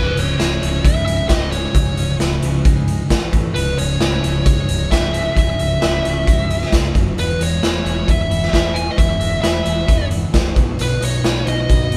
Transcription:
Already playing: picked electric bass C#1, clean electric guitar C#2, lead electric guitar B4
0.15 picked electric bass C#1, clean electric guitar C#3, lead electric guitar C#5, closed hi-hat
0.39 picked electric bass C#1, clean electric guitar E4, snare, closed hi-hat
0.61 picked electric bass C#1, clean electric guitar C#3, closed hi-hat
0.84 picked electric bass C#1, clean electric guitar G#3, lead electric guitar E5, kick, closed hi-hat
1.06 picked electric bass C#1, clean electric guitar G#2, lead electric guitar E5, closed hi-hat
1.29 picked electric bass C#1, clean electric guitar C#3, lead electric guitar D#5, kick, snare, closed hi-hat
1.51 clean electric guitar G#3, lead electric guitar C#5, closed hi-hat
1.74 picked electric bass C#1, clean electric guitar C#2, kick, closed hi-hat
1.97 picked electric bass C#1, clean electric guitar C#3, closed hi-hat
2.19 picked electric bass C#1, clean electric guitar E4, snare, closed hi-hat
2.42 picked electric bass C#1, clean electric guitar C#3, closed hi-hat
2.64 picked electric bass C#1, clean electric guitar G#3, kick, closed hi-hat
2.87 clean electric guitar G#2, closed hi-hat
3.09 picked electric bass A1, clean electric guitar A2, kick, snare, closed hi-hat
3.32 picked electric bass A1, clean electric guitar A2, kick, closed hi-hat
3.54 picked electric bass C#1, clean electric guitar C#2, lead electric guitar B4, closed hi-hat
3.77 picked electric bass C#1, clean electric guitar C#3, lead electric guitar C#5, closed hi-hat
4.01 picked electric bass C#1, clean electric guitar E4, snare, closed hi-hat
4.23 picked electric bass C#1, clean electric guitar C#3, closed hi-hat
4.45 picked electric bass C#1, clean electric guitar G#3, lead electric guitar C#5, kick, closed hi-hat
4.68 picked electric bass C#1, clean electric guitar G#2, closed hi-hat
4.90 picked electric bass C#1, clean electric guitar C#3, lead electric guitar E5, kick, snare, closed hi-hat
5.12 clean electric guitar G#3, closed hi-hat
5.36 picked electric bass C#1, clean electric guitar C#2, lead electric guitar E5, kick, closed hi-hat
5.59 picked electric bass C#1, clean electric guitar C#3, closed hi-hat
5.81 picked electric bass C#1, clean electric guitar E4, snare, closed hi-hat
6.04 picked electric bass C#1, clean electric guitar C#3, closed hi-hat
6.27 picked electric bass C#1, clean electric guitar G#3, kick, closed hi-hat
6.50 clean electric guitar G#2, closed hi-hat
6.62 snare
6.72 picked electric bass C#2, clean electric guitar C#3, kick, snare, closed hi-hat
6.95 picked electric bass F#1, clean electric guitar F#2, kick, closed hi-hat
7.17 picked electric bass E1, clean electric guitar E2, lead electric guitar B4, closed hi-hat
7.39 picked electric bass E1, clean electric guitar G#3, lead electric guitar C#5, closed hi-hat
7.63 picked electric bass E1, clean electric guitar E4, snare, closed hi-hat
7.84 picked electric bass E1, clean electric guitar G#3, closed hi-hat
8.07 picked electric bass E1, clean electric guitar B3, lead electric guitar E5, kick, closed hi-hat
8.30 picked electric bass E1, clean electric guitar E3, closed hi-hat
8.43 snare
8.53 picked electric bass E1, clean electric guitar G#3, lead electric guitar E5, kick, snare, closed hi-hat
8.74 clean electric guitar B3, lead electric guitar G#5, closed hi-hat
8.91 lead electric guitar D#5
8.98 picked electric bass E1, clean electric guitar E2, lead electric guitar E5, kick, closed hi-hat
9.20 picked electric bass E1, clean electric guitar G#3, closed hi-hat
9.42 picked electric bass E1, clean electric guitar E4, lead electric guitar E5, snare, closed hi-hat
9.65 picked electric bass E1, clean electric guitar G#3, closed hi-hat
9.88 picked electric bass E1, clean electric guitar B3, kick, closed hi-hat
10.10 clean electric guitar E3, closed hi-hat
10.33 picked electric bass C#1, clean electric guitar G#3, kick, snare, closed hi-hat
10.56 picked electric bass B1, clean electric guitar B2, kick, closed hi-hat
10.79 picked electric bass B1, clean electric guitar B2, lead electric guitar B4, closed hi-hat
11.01 picked electric bass B1, clean electric guitar D#4, lead electric guitar C#5, closed hi-hat
11.24 picked electric bass B1, clean electric guitar B4, snare, closed hi-hat
11.46 picked electric bass B1, clean electric guitar D#4, lead electric guitar D#5, closed hi-hat
11.69 picked electric bass B1, clean electric guitar F#4, kick, closed hi-hat
11.92 picked electric bass B1, clean electric guitar B3, closed hi-hat

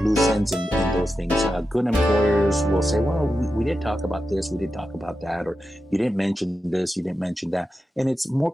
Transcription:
Already playing: upright bass A1, steel-string acoustic guitar C#5
0.16 steel-string acoustic guitar E3 G3 C#4 E4 A4
0.52 steel-string acoustic guitar E5
0.71 upright bass E1, steel-string acoustic guitar E3 G3 C#4 E4 A4
1.30 steel-string acoustic guitar E3 G3 C#4 E4 A4
1.92 upright bass D2, steel-string acoustic guitar D3 F3 C4 D4 A4 D5

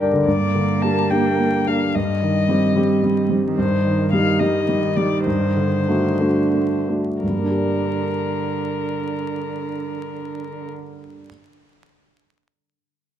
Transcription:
Already playing: grand piano G2 D3 A#3 A#4 D5 A#5
0.00 grand piano D4
0.13 grand piano D3
0.27 grand piano G2, cello A#3, violin D5
0.55 grand piano D3
0.82 grand piano A#3 D4 G4, violin A5
1.10 grand piano A#3 D4 G4, violin G5
1.39 grand piano A#3
1.67 grand piano A#3 D4 G4, violin F5
1.94 grand piano G2, cello G3, violin D#5
2.22 grand piano D#3
2.49 grand piano G3 C4 G4
2.76 grand piano G3 C4 G4
3.03 grand piano G3
3.30 grand piano G3 C4 G4
3.57 grand piano G2, cello D#3, violin C5
3.85 grand piano D#3
4.12 grand piano G3 D#4 G4, violin F5
4.40 grand piano G3 D#4 G4, violin D#5
4.69 grand piano G3
4.97 grand piano G3 D#4 G4, violin D5
5.26 grand piano G2, violin C5
5.56 grand piano D3
5.88 grand piano A3 D4 F#4
6.20 cello D3, grand piano A3 D4 F#4
6.54 grand piano A3
6.89 grand piano A3 D4 F#4
7.22 grand piano G2, cello D3, violin A#4
7.30 grand piano G3
7.37 grand piano A#3
7.44 grand piano D4
7.51 grand piano G4
7.58 grand piano D5

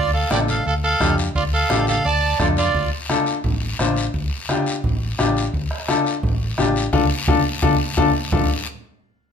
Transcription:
Already playing: fingered electric bass D2, trumpet F4, accordion D5
0.14 trumpet A4, accordion F5
0.30 fingered electric bass A1, upright piano D4 F4 A4, trumpet D5, accordion G5, bombo rim, high conga, short guiro
0.48 trumpet A4, accordion F5, high conga, short guiro
0.66 fingered electric bass D2, trumpet A4, accordion F5, long guiro
0.83 trumpet A4, accordion F5, high conga
1.00 fingered electric bass F2, upright piano D4 F4 G4, bombo low, bombo rim, high conga, short guiro
1.18 short guiro
1.35 fingered electric bass D2, trumpet F4, accordion D5, bombo low, long guiro
1.54 trumpet A4, accordion F5
1.70 fingered electric bass A1, upright piano D4 F4 G4, bombo rim, high conga, short guiro
1.87 trumpet A4, accordion F5, high conga, short guiro
2.05 fingered electric bass D2, trumpet D5, accordion A5, long guiro
2.22 high conga
2.39 fingered electric bass F2, upright piano D4 F4 A4, trumpet F4, accordion D5, bombo low, bombo rim, high conga, low conga, short guiro
2.57 trumpet F4, accordion D5, high conga, short guiro
2.74 fingered electric bass D2, bombo low, high conga, long guiro
3.09 upright piano D4 F4 A4, bombo rim, high conga, short guiro
3.26 short guiro
3.44 fingered electric bass A1, bombo low, high conga, low conga, long guiro
3.79 fingered electric bass A1, upright piano D4 F4 C5, bombo rim, high conga, short guiro
3.96 short guiro
4.14 fingered electric bass D2, bombo low, high conga, long guiro
4.49 upright piano D4 F4 G4, bombo rim, high conga, short guiro
4.66 short guiro
4.84 fingered electric bass A1, bombo low, high conga, low conga, long guiro
5.19 fingered electric bass A1, upright piano D4 F4 G4, bombo rim, high conga, short guiro
5.37 short guiro
5.54 fingered electric bass D2, bombo low, high conga, long guiro
5.71 bombo rim
5.88 upright piano D4 F4 A4, bombo rim, high conga, short guiro
6.06 short guiro
6.23 fingered electric bass A1, bombo low, high conga, low conga, long guiro
6.58 fingered electric bass A1, upright piano D4 F4 G4, bombo rim, high conga, short guiro
6.76 short guiro
6.93 fingered electric bass D2, upright piano D4 F4 A4, bombo low, high conga, long guiro
7.28 fingered electric bass D2, upright piano D4 F4 A4, bombo low, high conga, long guiro
7.62 fingered electric bass D2, upright piano D4 F4 A4, bombo low, high conga, long guiro
7.97 fingered electric bass D2, upright piano D4 F4 A4, bombo low, high conga, long guiro
8.32 fingered electric bass D2, upright piano D4 F4 A4, bombo low, low conga, long guiro

